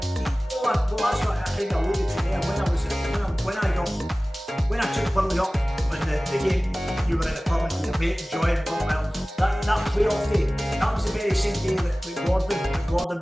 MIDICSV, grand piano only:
0, 0, Header, 1, 2, 480
1, 0, Start_track
1, 0, Key_signature, -5, "major"
1, 0, Tempo, 480000
1, 744, Time_signature, 4, 2, 24, 8
1, 13043, End_track
2, 0, Start_track
2, 0, Title_t, "Grand piano"
2, 0, Program_c, 0, 0
2, 640, Note_on_c, 0, 56, 73
2, 640, Note_on_c, 0, 63, 66
2, 640, Note_on_c, 0, 70, 67
2, 640, Note_on_c, 0, 73, 64
2, 640, Note_on_c, 0, 78, 78
2, 731, Note_off_c, 0, 56, 0
2, 731, Note_off_c, 0, 63, 0
2, 731, Note_off_c, 0, 70, 0
2, 731, Note_off_c, 0, 73, 0
2, 731, Note_off_c, 0, 78, 0
2, 983, Note_on_c, 0, 56, 96
2, 983, Note_on_c, 0, 63, 92
2, 983, Note_on_c, 0, 68, 89
2, 983, Note_on_c, 0, 72, 86
2, 983, Note_on_c, 0, 80, 107
2, 1100, Note_off_c, 0, 56, 0
2, 1100, Note_off_c, 0, 63, 0
2, 1100, Note_off_c, 0, 68, 0
2, 1100, Note_off_c, 0, 72, 0
2, 1100, Note_off_c, 0, 80, 0
2, 1122, Note_on_c, 0, 56, 94
2, 1122, Note_on_c, 0, 63, 84
2, 1122, Note_on_c, 0, 68, 87
2, 1122, Note_on_c, 0, 72, 92
2, 1122, Note_on_c, 0, 78, 104
2, 1242, Note_off_c, 0, 63, 0
2, 1242, Note_off_c, 0, 78, 0
2, 1243, Note_off_c, 0, 56, 0
2, 1243, Note_off_c, 0, 68, 0
2, 1243, Note_off_c, 0, 72, 0
2, 1704, Note_on_c, 0, 56, 83
2, 1704, Note_on_c, 0, 68, 80
2, 1704, Note_on_c, 0, 72, 77
2, 1704, Note_on_c, 0, 78, 98
2, 1705, Note_on_c, 0, 63, 77
2, 2159, Note_off_c, 0, 56, 0
2, 2159, Note_off_c, 0, 78, 0
2, 2160, Note_off_c, 0, 63, 0
2, 2160, Note_off_c, 0, 68, 0
2, 2160, Note_off_c, 0, 72, 0
2, 2185, Note_on_c, 0, 49, 95
2, 2185, Note_on_c, 0, 61, 90
2, 2185, Note_on_c, 0, 68, 90
2, 2185, Note_on_c, 0, 70, 87
2, 2185, Note_on_c, 0, 77, 105
2, 2880, Note_off_c, 0, 49, 0
2, 2880, Note_off_c, 0, 61, 0
2, 2880, Note_off_c, 0, 68, 0
2, 2880, Note_off_c, 0, 70, 0
2, 2880, Note_off_c, 0, 77, 0
2, 2904, Note_on_c, 0, 49, 82
2, 2904, Note_on_c, 0, 61, 74
2, 2904, Note_on_c, 0, 68, 75
2, 2904, Note_on_c, 0, 70, 79
2, 2904, Note_on_c, 0, 77, 92
2, 3021, Note_off_c, 0, 49, 0
2, 3021, Note_off_c, 0, 61, 0
2, 3021, Note_off_c, 0, 68, 0
2, 3021, Note_off_c, 0, 70, 0
2, 3021, Note_off_c, 0, 77, 0
2, 3040, Note_on_c, 0, 68, 87
2, 3041, Note_on_c, 0, 61, 89
2, 3041, Note_on_c, 0, 70, 89
2, 3041, Note_on_c, 0, 77, 104
2, 3042, Note_on_c, 0, 49, 98
2, 3162, Note_off_c, 0, 49, 0
2, 3162, Note_off_c, 0, 61, 0
2, 3162, Note_off_c, 0, 68, 0
2, 3162, Note_off_c, 0, 70, 0
2, 3162, Note_off_c, 0, 77, 0
2, 3624, Note_on_c, 0, 49, 86
2, 3624, Note_on_c, 0, 61, 77
2, 3624, Note_on_c, 0, 70, 76
2, 3624, Note_on_c, 0, 77, 92
2, 3625, Note_on_c, 0, 68, 75
2, 3775, Note_off_c, 0, 49, 0
2, 3775, Note_off_c, 0, 61, 0
2, 3775, Note_off_c, 0, 68, 0
2, 3775, Note_off_c, 0, 70, 0
2, 3775, Note_off_c, 0, 77, 0
2, 4481, Note_on_c, 0, 70, 68
2, 4482, Note_on_c, 0, 49, 74
2, 4482, Note_on_c, 0, 61, 65
2, 4482, Note_on_c, 0, 68, 66
2, 4482, Note_on_c, 0, 77, 79
2, 4602, Note_off_c, 0, 49, 0
2, 4602, Note_off_c, 0, 61, 0
2, 4602, Note_off_c, 0, 68, 0
2, 4602, Note_off_c, 0, 70, 0
2, 4602, Note_off_c, 0, 77, 0
2, 4822, Note_on_c, 0, 49, 97
2, 4823, Note_on_c, 0, 68, 90
2, 4823, Note_on_c, 0, 70, 84
2, 4823, Note_on_c, 0, 80, 105
2, 4824, Note_on_c, 0, 61, 86
2, 4940, Note_off_c, 0, 49, 0
2, 4940, Note_off_c, 0, 61, 0
2, 4940, Note_off_c, 0, 68, 0
2, 4940, Note_off_c, 0, 70, 0
2, 4940, Note_off_c, 0, 80, 0
2, 4960, Note_on_c, 0, 61, 86
2, 4960, Note_on_c, 0, 68, 84
2, 4960, Note_on_c, 0, 70, 86
2, 4960, Note_on_c, 0, 77, 102
2, 4961, Note_on_c, 0, 49, 93
2, 5082, Note_off_c, 0, 49, 0
2, 5082, Note_off_c, 0, 61, 0
2, 5082, Note_off_c, 0, 68, 0
2, 5082, Note_off_c, 0, 70, 0
2, 5082, Note_off_c, 0, 77, 0
2, 5542, Note_on_c, 0, 77, 93
2, 5543, Note_on_c, 0, 49, 89
2, 5543, Note_on_c, 0, 61, 78
2, 5543, Note_on_c, 0, 68, 78
2, 5543, Note_on_c, 0, 70, 78
2, 5998, Note_off_c, 0, 77, 0
2, 5999, Note_off_c, 0, 49, 0
2, 5999, Note_off_c, 0, 61, 0
2, 5999, Note_off_c, 0, 68, 0
2, 5999, Note_off_c, 0, 70, 0
2, 6022, Note_on_c, 0, 70, 88
2, 6023, Note_on_c, 0, 49, 95
2, 6023, Note_on_c, 0, 61, 86
2, 6023, Note_on_c, 0, 68, 86
2, 6023, Note_on_c, 0, 77, 102
2, 6491, Note_off_c, 0, 49, 0
2, 6491, Note_off_c, 0, 61, 0
2, 6491, Note_off_c, 0, 68, 0
2, 6491, Note_off_c, 0, 70, 0
2, 6491, Note_off_c, 0, 77, 0
2, 6742, Note_on_c, 0, 63, 76
2, 6743, Note_on_c, 0, 54, 80
2, 6743, Note_on_c, 0, 70, 77
2, 6743, Note_on_c, 0, 73, 76
2, 6743, Note_on_c, 0, 78, 97
2, 6860, Note_off_c, 0, 54, 0
2, 6860, Note_off_c, 0, 63, 0
2, 6860, Note_off_c, 0, 70, 0
2, 6860, Note_off_c, 0, 73, 0
2, 6860, Note_off_c, 0, 78, 0
2, 6880, Note_on_c, 0, 54, 96
2, 6880, Note_on_c, 0, 63, 87
2, 6880, Note_on_c, 0, 70, 89
2, 6880, Note_on_c, 0, 73, 86
2, 6880, Note_on_c, 0, 78, 105
2, 7001, Note_off_c, 0, 73, 0
2, 7002, Note_off_c, 0, 54, 0
2, 7002, Note_off_c, 0, 63, 0
2, 7002, Note_off_c, 0, 70, 0
2, 7002, Note_off_c, 0, 78, 0
2, 7463, Note_on_c, 0, 54, 86
2, 7463, Note_on_c, 0, 70, 75
2, 7463, Note_on_c, 0, 73, 75
2, 7463, Note_on_c, 0, 78, 89
2, 7464, Note_on_c, 0, 63, 73
2, 7614, Note_off_c, 0, 70, 0
2, 7614, Note_off_c, 0, 73, 0
2, 7615, Note_off_c, 0, 54, 0
2, 7615, Note_off_c, 0, 63, 0
2, 7615, Note_off_c, 0, 78, 0
2, 8320, Note_on_c, 0, 63, 67
2, 8321, Note_on_c, 0, 56, 75
2, 8321, Note_on_c, 0, 70, 64
2, 8321, Note_on_c, 0, 73, 66
2, 8322, Note_on_c, 0, 78, 81
2, 8411, Note_off_c, 0, 63, 0
2, 8412, Note_off_c, 0, 56, 0
2, 8412, Note_off_c, 0, 70, 0
2, 8412, Note_off_c, 0, 73, 0
2, 8412, Note_off_c, 0, 78, 0
2, 8663, Note_on_c, 0, 56, 101
2, 8663, Note_on_c, 0, 63, 92
2, 8663, Note_on_c, 0, 68, 86
2, 8663, Note_on_c, 0, 72, 90
2, 8663, Note_on_c, 0, 80, 106
2, 8780, Note_off_c, 0, 56, 0
2, 8780, Note_off_c, 0, 63, 0
2, 8780, Note_off_c, 0, 68, 0
2, 8780, Note_off_c, 0, 72, 0
2, 8780, Note_off_c, 0, 80, 0
2, 8802, Note_on_c, 0, 56, 98
2, 8802, Note_on_c, 0, 63, 90
2, 8802, Note_on_c, 0, 68, 89
2, 8802, Note_on_c, 0, 72, 87
2, 8802, Note_on_c, 0, 78, 108
2, 8922, Note_off_c, 0, 56, 0
2, 8922, Note_off_c, 0, 68, 0
2, 8922, Note_off_c, 0, 72, 0
2, 8923, Note_off_c, 0, 63, 0
2, 8923, Note_off_c, 0, 78, 0
2, 9383, Note_on_c, 0, 63, 77
2, 9384, Note_on_c, 0, 56, 86
2, 9384, Note_on_c, 0, 68, 76
2, 9384, Note_on_c, 0, 72, 79
2, 9384, Note_on_c, 0, 78, 95
2, 9839, Note_off_c, 0, 56, 0
2, 9839, Note_off_c, 0, 63, 0
2, 9839, Note_off_c, 0, 68, 0
2, 9839, Note_off_c, 0, 72, 0
2, 9839, Note_off_c, 0, 78, 0
2, 9863, Note_on_c, 0, 68, 92
2, 9864, Note_on_c, 0, 49, 96
2, 9864, Note_on_c, 0, 61, 89
2, 9864, Note_on_c, 0, 70, 89
2, 9864, Note_on_c, 0, 77, 103
2, 10559, Note_off_c, 0, 61, 0
2, 10559, Note_off_c, 0, 68, 0
2, 10560, Note_off_c, 0, 49, 0
2, 10560, Note_off_c, 0, 70, 0
2, 10560, Note_off_c, 0, 77, 0
2, 10584, Note_on_c, 0, 49, 83
2, 10584, Note_on_c, 0, 61, 75
2, 10584, Note_on_c, 0, 77, 97
2, 10585, Note_on_c, 0, 68, 78
2, 10585, Note_on_c, 0, 70, 77
2, 10701, Note_off_c, 0, 49, 0
2, 10701, Note_off_c, 0, 61, 0
2, 10701, Note_off_c, 0, 68, 0
2, 10701, Note_off_c, 0, 70, 0
2, 10701, Note_off_c, 0, 77, 0
2, 10720, Note_on_c, 0, 70, 89
2, 10720, Note_on_c, 0, 77, 110
2, 10721, Note_on_c, 0, 49, 100
2, 10721, Note_on_c, 0, 61, 90
2, 10722, Note_on_c, 0, 68, 90
2, 10842, Note_off_c, 0, 49, 0
2, 10842, Note_off_c, 0, 61, 0
2, 10842, Note_off_c, 0, 68, 0
2, 10842, Note_off_c, 0, 70, 0
2, 10842, Note_off_c, 0, 77, 0
2, 11305, Note_on_c, 0, 49, 81
2, 11305, Note_on_c, 0, 61, 77
2, 11305, Note_on_c, 0, 68, 77
2, 11305, Note_on_c, 0, 77, 92
2, 11306, Note_on_c, 0, 70, 78
2, 11455, Note_off_c, 0, 49, 0
2, 11455, Note_off_c, 0, 61, 0
2, 11455, Note_off_c, 0, 68, 0
2, 11456, Note_off_c, 0, 70, 0
2, 11456, Note_off_c, 0, 77, 0
2, 12162, Note_on_c, 0, 61, 68
2, 12163, Note_on_c, 0, 49, 72
2, 12163, Note_on_c, 0, 68, 67
2, 12163, Note_on_c, 0, 70, 67
2, 12163, Note_on_c, 0, 77, 83
2, 12283, Note_off_c, 0, 49, 0
2, 12283, Note_off_c, 0, 61, 0
2, 12283, Note_off_c, 0, 68, 0
2, 12283, Note_off_c, 0, 70, 0
2, 12283, Note_off_c, 0, 77, 0
2, 12505, Note_on_c, 0, 49, 98
2, 12505, Note_on_c, 0, 61, 90
2, 12505, Note_on_c, 0, 68, 91
2, 12505, Note_on_c, 0, 70, 91
2, 12505, Note_on_c, 0, 80, 114
2, 12621, Note_off_c, 0, 49, 0
2, 12621, Note_off_c, 0, 61, 0
2, 12621, Note_off_c, 0, 68, 0
2, 12621, Note_off_c, 0, 70, 0
2, 12621, Note_off_c, 0, 80, 0
2, 12641, Note_on_c, 0, 49, 101
2, 12641, Note_on_c, 0, 61, 90
2, 12641, Note_on_c, 0, 68, 91
2, 12641, Note_on_c, 0, 70, 89
2, 12642, Note_on_c, 0, 77, 105
2, 12762, Note_off_c, 0, 49, 0
2, 12762, Note_off_c, 0, 61, 0
2, 12762, Note_off_c, 0, 68, 0
2, 12762, Note_off_c, 0, 70, 0
2, 12762, Note_off_c, 0, 77, 0
2, 13043, End_track
0, 0, End_of_file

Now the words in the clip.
To, Well, I- well, that's what I kind of alluded to there. When I was when I when I got when I took Burnley up in the, the game that you were in the pub and with your mate enjoying Bumpmile, that that playoff day, that was the very same day that, that Gordon that Gordon